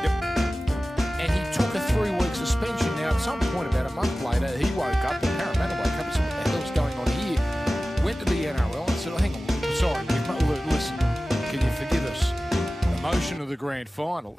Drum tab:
RD |--------|--------|--------|--------|
HH |xxxxxxxx|xxxxxxxx|xxxxxxxx|xxxxxxxx|
SD |--o---o-|--o---o-|--o---o-|--oo--o-|
BD |o---o-o-|o---o-o-|o---o-o-|o---o-o-|

RD |xxxxxxxx|xxxxxxxx|xxxxxxxx|xxxxxxxx|
HH |--------|--------|--------|--------|
SD |--oo--o-|--o---o-|--oo--o-|--o---o-|
BD |o---o-o-|o---o-o-|o---o-o-|o---o-o-|

RD |xxxxxxxx|xxxxxxxx|xxxxxxxx|
HH |--------|--------|--------|
SD |--o---o-|--oo--o-|--o---o-|
BD |o---o-o-|o---o-o-|o---o-o-|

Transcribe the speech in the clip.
Yep. And he took a three week suspension. Now, at some point, about a month later, he woke up, or Parramatta woke up and said, What the hell's going on here? Went to the NRL and said, oh, Hang on, sorry, we've listen, can you forgive us? Emotion of the grand final.